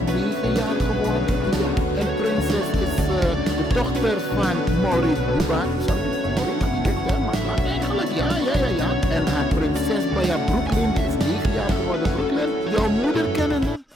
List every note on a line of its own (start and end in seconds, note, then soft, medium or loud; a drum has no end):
0.00 0.18 B1 loud
0.00 5.84 D3 medium
0.00 11.41 F#3 medium
0.00 0.31 B3 medium
0.00 1.75 B3 medium
0.00 0.32 C#4 medium
0.00 0.32 D4 medium
0.00 0.32 F#4 medium
0.00 11.41 F#4 medium
0.00 1.75 C#5 medium
0.07 0.30 D4 medium
0.07 0.30 F#4 medium
0.07 1.49 B4 medium
0.07 0.31 C#5 medium
0.07 closed hi-hat medium
0.31 muted clean electric guitar stroke soft
0.31 closed hi-hat medium
0.43 0.61 B1 medium
0.43 0.63 B3 medium
0.43 0.63 C#4 medium
0.43 0.63 D4 medium
0.43 0.54 D4 medium
0.43 0.55 F#4 medium
0.43 0.63 F#4 medium
0.43 0.56 C#5 medium
0.56 muted clean electric guitar stroke soft
0.56 snare loud
0.56 closed hi-hat loud
0.56 tambourine medium
0.67 0.97 B3 medium
0.67 0.97 C#4 medium
0.67 0.97 D4 medium
0.67 0.78 D4 medium
0.67 0.79 F#4 medium
0.67 0.97 G#4 loud
0.67 0.80 C#5 medium
0.80 0.98 B1 loud
0.80 0.92 E5 medium
0.80 muted clean electric guitar stroke soft
0.80 kick medium
0.80 closed hi-hat medium
0.92 1.04 F#5 medium
0.92 muted clean electric guitar stroke soft
1.04 1.22 B1 loud
1.04 1.33 B3 loud
1.04 1.33 C#4 medium
1.04 1.33 D4 medium
1.04 1.33 G#4 loud
1.04 1.49 A5 medium
1.04 muted clean electric guitar stroke soft
1.04 closed hi-hat medium
1.16 1.27 D4 soft
1.16 1.28 F#4 medium
1.16 1.29 C#5 medium
1.28 1.46 B1 medium
1.28 1.45 D4 medium
1.28 1.40 F#4 medium
1.28 1.39 C#5 medium
1.28 kick loud
1.28 closed hi-hat medium
1.40 1.60 B3 medium
1.40 1.60 C#4 medium
1.40 1.60 D4 medium
1.40 1.60 F#4 loud
1.40 muted clean electric guitar stroke soft
1.52 1.70 C#2 medium
1.52 1.98 A5 medium
1.52 muted clean electric guitar stroke soft
1.52 snare loud
1.52 closed hi-hat medium
1.52 tambourine medium
1.64 1.77 B3 medium
1.64 1.75 C#4 medium
1.64 1.76 D4 medium
1.64 1.75 F#4 medium
1.64 1.76 F#4 loud
1.64 1.77 C#5 medium
1.76 2.12 D2 medium
1.76 2.25 A3 medium
1.76 3.69 A3 medium
1.76 2.25 C#4 medium
1.76 2.25 D4 medium
1.76 1.93 F#4 medium
1.76 2.26 F#4 loud
1.76 1.89 A4 medium
1.76 1.88 C#5 loud
1.76 kick loud
1.76 crash medium
1.89 muted clean electric guitar stroke soft
2.01 2.23 F#4 medium
2.01 2.24 A4 medium
2.01 2.47 C#5 loud
2.01 2.24 C#5 medium
2.01 closed hi-hat loud
2.25 muted clean electric guitar stroke soft
2.25 closed hi-hat medium
2.37 2.55 D2 medium
2.37 2.56 A3 medium
2.37 2.57 C#4 medium
2.37 2.57 D4 medium
2.37 2.57 F#4 medium
2.37 2.48 F#4 soft
2.37 2.49 A4 medium
2.37 2.50 C#5 medium
2.49 2.87 D5 loud
2.49 muted clean electric guitar stroke soft
2.49 snare loud
2.49 closed hi-hat medium
2.49 tambourine medium
2.61 2.90 A3 medium
2.61 2.90 C#4 medium
2.61 2.91 D4 medium
2.61 2.91 E4 medium
2.61 2.72 F#4 medium
2.61 2.73 A4 medium
2.61 2.74 C#5 loud
2.73 2.91 D2 medium
2.73 muted clean electric guitar stroke soft
2.73 kick medium
2.73 closed hi-hat medium
2.86 2.98 C#5 loud
2.86 muted clean electric guitar stroke soft
2.97 3.15 D2 loud
2.97 3.26 A3 medium
2.97 3.27 C#4 medium
2.97 3.27 D4 medium
2.97 3.27 F#4 medium
2.97 3.71 D5 medium
2.97 muted clean electric guitar stroke soft
2.97 kick medium
2.97 closed hi-hat medium
3.10 3.20 F#4 soft
3.10 3.21 A4 medium
3.10 3.22 C#5 medium
3.21 3.40 C#2 medium
3.21 3.38 F#4 medium
3.21 3.34 A4 loud
3.21 3.33 C#5 loud
3.21 kick loud
3.21 closed hi-hat medium
3.34 3.53 A3 medium
3.34 3.53 C#4 medium
3.34 3.53 D4 medium
3.34 3.54 F#4 medium
3.34 muted clean electric guitar stroke medium
3.46 3.64 D2 medium
3.46 muted clean electric guitar stroke soft
3.46 snare loud
3.46 closed hi-hat medium
3.46 tambourine medium
3.58 3.70 A3 medium
3.58 3.69 C#4 medium
3.58 3.69 D4 medium
3.58 3.71 E4 medium
3.58 3.70 F#4 medium
3.58 3.71 A4 medium
3.58 3.71 C#5 medium
3.70 4.06 B1 medium
3.70 4.19 B3 medium
3.70 5.86 B3 medium
3.70 4.19 C#4 medium
3.70 3.87 D4 medium
3.70 4.19 D4 medium
3.70 3.83 F#4 medium
3.70 4.19 F#4 medium
3.70 3.78 C#5 medium
3.70 3.81 C#5 medium
3.70 kick loud
3.70 crash medium
3.82 muted clean electric guitar stroke medium
3.94 4.17 D4 medium
3.94 4.17 F#4 medium
3.94 5.37 B4 medium
3.94 4.18 C#5 loud
3.94 closed hi-hat medium
4.19 muted clean electric guitar stroke soft
4.19 closed hi-hat medium
4.30 4.49 B1 medium
4.30 4.50 B3 medium
4.30 4.50 C#4 medium
4.30 4.50 D4 medium
4.30 4.42 D4 soft
4.30 4.42 F#4 medium
4.30 4.51 F#4 medium
4.30 4.43 C#5 medium
4.43 muted clean electric guitar stroke soft
4.43 snare loud
4.43 closed hi-hat medium
4.43 tambourine medium
4.55 4.84 B3 medium
4.55 4.84 C#4 medium
4.55 4.84 D4 medium
4.55 4.66 D4 medium
4.55 4.66 F#4 medium
4.55 4.84 A4 medium
4.55 4.67 C#5 medium
4.67 4.85 B1 loud
4.67 muted clean electric guitar stroke soft
4.67 kick medium
4.67 closed hi-hat medium
4.79 muted clean electric guitar stroke soft
4.91 5.09 B1 loud
4.91 5.20 B3 medium
4.91 5.20 C#4 medium
4.91 5.20 D4 medium
4.91 5.21 F#4 loud
4.91 muted clean electric guitar stroke soft
4.91 closed hi-hat medium
5.03 5.14 D4 medium
5.03 5.15 F#4 medium
5.03 5.16 C#5 medium
5.15 5.33 B1 medium
5.15 5.28 D4 medium
5.15 5.27 F#4 medium
5.15 5.26 C#5 medium
5.15 closed hi-hat medium
5.27 5.47 B3 medium
5.27 5.47 C#4 medium
5.27 5.47 D4 medium
5.27 5.47 A4 loud
5.27 muted clean electric guitar stroke soft
5.39 5.57 C#2 medium
5.39 muted clean electric guitar stroke soft
5.39 snare loud
5.39 closed hi-hat medium
5.39 tambourine medium
5.51 5.81 B3 medium
5.51 5.81 C#4 medium
5.51 5.81 D4 medium
5.51 5.62 D4 soft
5.51 5.63 F#4 medium
5.51 5.81 F#4 medium
5.51 5.64 C#5 medium
5.64 5.81 E1 medium
5.64 5.80 D4 medium
5.64 5.76 F#4 medium
5.64 5.75 C#5 loud
5.64 open hi-hat medium
5.76 muted clean electric guitar stroke medium
5.88 6.06 F#1 loud
5.88 7.56 E3 medium
5.88 6.17 A3 medium
5.88 7.56 A3 medium
5.88 6.17 C#4 medium
5.88 6.10 E4 medium
5.88 6.17 E4 medium
5.88 9.48 E4 medium
5.88 6.18 F#4 medium
5.88 6.11 A4 medium
5.88 6.39 C#5 medium
5.88 6.11 C#5 loud
5.88 kick loud
5.88 closed hi-hat medium
6.12 muted clean electric guitar stroke soft
6.12 closed hi-hat medium
6.24 6.42 F#1 loud
6.24 6.44 A3 medium
6.24 6.44 C#4 medium
6.24 6.44 E4 medium
6.24 6.35 E4 soft
6.24 6.44 F#4 medium
6.24 6.36 A4 medium
6.24 6.36 C#5 medium
6.36 6.85 F#5 loud
6.36 muted clean electric guitar stroke soft
6.36 snare loud
6.36 closed hi-hat loud
6.36 tambourine medium
6.48 6.77 A3 medium
6.48 6.78 C#4 medium
6.48 6.78 E4 medium
6.48 6.59 E4 medium
6.48 6.78 F#4 medium
6.48 6.60 A4 medium
6.48 6.61 C#5 medium
6.60 6.78 F#1 loud
6.60 muted clean electric guitar stroke soft
6.60 kick medium
6.60 closed hi-hat medium
6.73 muted clean electric guitar stroke soft
6.85 7.02 F#1 loud
6.85 7.14 A3 medium
6.85 7.14 C#4 medium
6.85 7.14 E4 medium
6.85 7.14 F#4 medium
6.85 7.35 F#5 loud
6.85 muted clean electric guitar stroke soft
6.85 kick medium
6.85 closed hi-hat medium
6.97 7.07 E4 medium
6.97 7.09 A4 medium
6.97 7.09 C#5 medium
7.09 7.27 G#1 medium
7.09 7.25 E4 medium
7.09 7.21 A4 medium
7.09 7.20 C#5 medium
7.09 kick loud
7.09 closed hi-hat medium
7.21 7.40 A3 medium
7.21 7.40 C#4 medium
7.21 7.41 E4 medium
7.21 7.41 F#4 medium
7.21 muted clean electric guitar stroke soft
7.33 7.51 A1 loud
7.33 7.79 E5 loud
7.33 muted clean electric guitar stroke soft
7.33 snare loud
7.33 closed hi-hat medium
7.33 tambourine medium
7.45 7.57 A3 medium
7.45 7.56 C#4 medium
7.45 7.58 E4 medium
7.45 7.57 E4 medium
7.45 7.58 F#4 medium
7.45 7.58 A4 medium
7.45 7.58 C#5 medium
7.57 7.93 B1 loud
7.57 9.49 D3 medium
7.57 8.06 B3 medium
7.57 9.49 B3 medium
7.57 8.06 C#4 medium
7.57 7.74 D4 medium
7.57 8.06 D4 medium
7.57 7.64 F4 medium
7.57 7.70 F#4 medium
7.57 7.68 C#5 loud
7.57 kick loud
7.57 closed hi-hat medium
7.64 8.09 F#4 medium
7.69 muted clean electric guitar stroke soft
7.81 8.04 D4 medium
7.81 8.04 F#4 medium
7.81 8.05 C#5 medium
7.81 8.47 D5 medium
7.81 closed hi-hat medium
8.06 muted clean electric guitar stroke soft
8.06 closed hi-hat medium
8.17 8.36 B1 loud
8.17 8.37 B3 medium
8.17 8.37 C#4 medium
8.17 8.37 D4 medium
8.17 8.29 D4 medium
8.17 8.29 F#4 medium
8.17 8.38 F#4 medium
8.17 8.30 C#5 medium
8.30 muted clean electric guitar stroke soft
8.30 snare loud
8.30 closed hi-hat medium
8.30 tambourine medium
8.42 8.71 B3 medium
8.42 8.71 C#4 medium
8.42 8.71 D4 medium
8.42 8.53 D4 medium
8.42 8.71 F#4 medium
8.42 8.54 F#4 medium
8.42 8.54 C#5 medium
8.48 8.55 D5 medium
8.54 8.72 B1 loud
8.54 9.48 C#5 medium
8.54 muted clean electric guitar stroke soft
8.54 kick medium
8.54 closed hi-hat medium
8.66 muted clean electric guitar stroke medium
8.78 8.96 B1 loud
8.78 9.07 B3 medium
8.78 9.07 C#4 medium
8.78 9.08 D4 medium
8.78 9.08 F#4 medium
8.78 muted clean electric guitar stroke soft
8.78 closed hi-hat medium
8.90 9.01 D4 medium
8.90 9.02 F#4 medium
8.90 9.03 C#5 medium
9.02 9.20 B1 medium
9.02 9.19 D4 medium
9.02 9.15 F#4 medium
9.02 9.13 C#5 loud
9.02 kick loud
9.02 closed hi-hat medium
9.14 9.34 B3 loud
9.14 9.34 C#4 medium
9.14 9.34 D4 medium
9.14 9.34 F#4 loud
9.14 muted clean electric guitar stroke medium
9.27 9.45 C#2 loud
9.27 muted clean electric guitar stroke soft
9.27 snare loud
9.27 closed hi-hat medium
9.27 tambourine medium
9.38 9.51 B3 medium
9.38 9.50 C#4 medium
9.38 9.50 D4 medium
9.38 9.51 D4 medium
9.38 9.52 E4 loud
9.38 9.50 F#4 medium
9.38 9.52 C#5 medium
9.51 9.86 D2 loud
9.51 11.43 D3 medium
9.51 9.99 A3 medium
9.51 13.59 A3 medium
9.51 9.67 C#4 medium
9.51 10.00 C#4 medium
9.51 10.00 D4 medium
9.51 9.63 F#4 loud
9.51 10.00 F#4 loud
9.51 9.61 A4 medium
9.51 kick loud
9.51 closed hi-hat medium
9.63 muted clean electric guitar stroke soft
9.74 9.97 C#4 medium
9.74 9.98 F#4 medium
9.74 9.98 A4 medium
9.74 10.26 D5 medium
9.74 closed hi-hat loud
9.99 muted clean electric guitar stroke soft
9.99 closed hi-hat medium
10.11 10.29 D2 loud
10.11 10.31 A3 medium
10.11 10.31 C#4 medium
10.11 10.22 C#4 medium
10.11 10.31 D4 medium
10.11 10.23 F#4 medium
10.11 10.31 F#4 medium
10.11 10.23 A4 medium
10.23 10.67 F#5 loud
10.23 muted clean electric guitar stroke soft
10.23 snare loud
10.23 closed hi-hat loud
10.23 tambourine medium
10.35 10.64 A3 medium
10.35 10.65 C#4 medium
10.35 10.46 C#4 medium
10.35 10.65 D4 medium
10.35 10.65 E4 medium
10.35 10.47 F#4 medium
10.35 10.48 A4 medium
10.47 10.65 D2 loud
10.47 muted clean electric guitar stroke soft
10.47 kick medium
10.47 closed hi-hat medium
10.60 muted clean electric guitar stroke soft
10.67 10.72 G#5 medium
10.72 10.90 D2 loud
10.72 11.01 A3 medium
10.72 11.01 C#4 medium
10.72 11.01 D4 medium
10.72 11.01 F#4 medium
10.72 10.97 F#5 loud
10.72 muted clean electric guitar stroke soft
10.72 kick medium
10.72 closed hi-hat medium
10.83 10.94 C#4 medium
10.83 10.95 F#4 medium
10.83 10.96 A4 medium
10.96 11.14 D2 medium
10.96 11.12 C#4 medium
10.96 11.08 F#4 medium
10.96 11.07 A4 loud
10.96 11.04 E5 loud
10.96 kick loud
10.96 closed hi-hat medium
11.08 11.27 A3 medium
11.08 11.28 C#4 medium
11.08 11.28 D4 medium
11.08 11.28 E4 medium
11.08 muted clean electric guitar stroke soft
11.20 11.38 F#2 medium
11.20 11.45 D5 medium
11.20 muted clean electric guitar stroke soft
11.20 snare loud
11.20 closed hi-hat medium
11.20 tambourine medium
11.32 11.43 A3 medium
11.32 11.43 C#4 medium
11.32 11.43 C#4 soft
11.32 11.45 D4 medium
11.32 11.45 F#4 medium
11.32 11.44 F#4 medium
11.32 11.45 A4 medium
11.44 11.62 F#1 loud
11.44 13.60 E3 medium
11.44 13.60 F#3 medium
11.44 11.67 A3 medium
11.44 11.61 C#4 medium
11.44 11.67 C#4 medium
11.44 11.57 E4 loud
11.44 11.68 E4 medium
11.44 13.60 F#4 medium
11.44 11.68 F#4 medium
11.44 11.55 A4 medium
11.44 11.70 C#5 medium
11.44 kick loud
11.44 crash medium
11.56 muted clean electric guitar stroke medium
11.68 11.85 F#1 loud
11.68 11.85 A3 loud
11.68 11.85 C#4 loud
11.68 11.86 E4 loud
11.68 11.86 F#4 loud
11.68 11.93 A4 medium
11.68 11.86 A4 loud
11.68 kick loud
11.68 snare loud
11.68 crash medium
11.94 12.18 B4 medium
12.05 12.22 F#1 loud
12.05 12.22 A3 loud
12.05 12.22 C#4 loud
12.05 12.22 E4 medium
12.05 12.22 E4 loud
12.05 12.22 F#4 loud
12.05 12.21 A4 loud
12.05 kick loud
12.05 snare loud
12.18 12.25 A4 medium
12.43 12.67 A4 medium
12.66 13.00 C#5 medium
12.77 12.94 F#1 loud
12.77 12.94 A3 loud
12.77 12.94 C#4 loud
12.77 12.95 C#4 medium
12.77 12.95 E4 loud
12.77 12.95 E4 medium
12.77 12.95 F#4 loud
12.77 12.94 A4 loud
12.77 kick loud
12.77 snare loud
12.77 crash medium
13.03 13.14 B4 medium
13.14 13.48 A4 medium
13.14 high tom medium
13.26 mid tom medium
13.38 mid tom loud
13.50 floor tom loud
13.62 13.77 A1 medium
13.62 13.77 A3 medium
13.62 13.77 C#4 medium
13.62 13.77 E4 medium
13.62 13.77 G#4 medium
13.62 kick medium
13.62 closed hi-hat medium